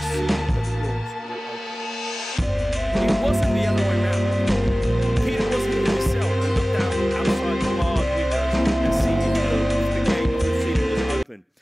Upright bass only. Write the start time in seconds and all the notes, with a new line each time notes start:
Already playing: D2
0.49 A1
2.38 G1
3.28 G2
4.47 G1
4.82 A#1
5.17 G1
6.06 G2
6.92 D2
7.62 F1
7.96 C2
8.86 G1
10.06 C2
10.41 E2
10.75 C2